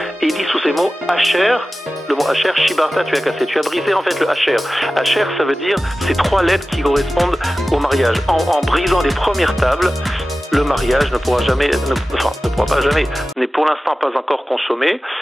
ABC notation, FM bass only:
X:1
M:4/4
L:1/16
Q:"Swing 16ths" 1/4=126
K:Fm
V:1 name="FM bass" clef=bass
z16 | z16 | z16 | F,, z F,,4- F,, z3 F,,,4 F,, E,, |
F,, z F,,4- F,, z3 F,,,4 E,, D,, | E,, z E,,4- E,, z3 E,,,4 E,, D,, | D,, z D,,4- D,, z2 D,, A,,,4- A,,, z |]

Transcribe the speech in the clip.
et il dit sous ces mots, Hacher le mot Hacher, Shibarta, tu as cassé. Tu as brisé en fait le Hacher. Hacher, ça veut dire ces trois lettres qui correspondent au mariage. En, en brisant les premières tables, le mariage ne pourra jamais, enfin, ne pourra pas jamais, n'est pour l'instant pas encore consommé.